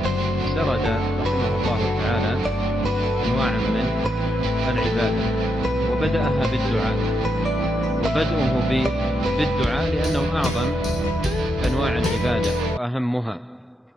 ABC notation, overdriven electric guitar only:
X:1
M:4/4
L:1/8
Q:1/4=75
K:Am
V:1 name="Overdriven electric guitar"
[^F,A,D^Fc]3 [DF] [F,A,DFc]3 [DF] | [A,,E,G,CGB]3 [G,CGB] [A,,E,G,CGB]4 | [A,,E,G,CGB]4 [A,,E,G,CGB]3 [G,CGB] | [E,G,DEB]4 [E,G,DEB]3 [DEB] |]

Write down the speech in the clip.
سرد رحمه الله تعالى أنواعا من العبادة وبدأها بالدعاء وبدأه بالدعاء لأنه أعظم أنواع العبادة وأهمها